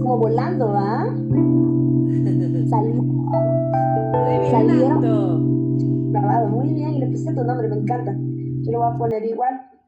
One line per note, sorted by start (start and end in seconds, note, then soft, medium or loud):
0.00 1.28 C3 medium
0.00 1.29 A3 medium
0.00 1.30 D4 medium
0.00 1.31 E4 medium
1.30 4.47 C3 medium
1.30 4.49 B3 medium
1.35 4.50 D4 medium
1.35 4.51 E4 medium
3.33 3.70 E5 medium
3.74 4.11 G5 medium
3.96 4.13 A4 soft
4.14 4.35 B4 medium
4.14 4.51 A5 medium
4.37 4.74 G4 soft
4.48 8.43 C3 medium
4.52 8.47 B3 medium
4.57 8.51 D4 medium
4.57 8.55 E4 medium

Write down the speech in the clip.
Como volando, ¿va? Salud. Muy bien, Salieron grabado, muy bien, y le puse tu nombre, me encanta. Yo lo voy a poner igual,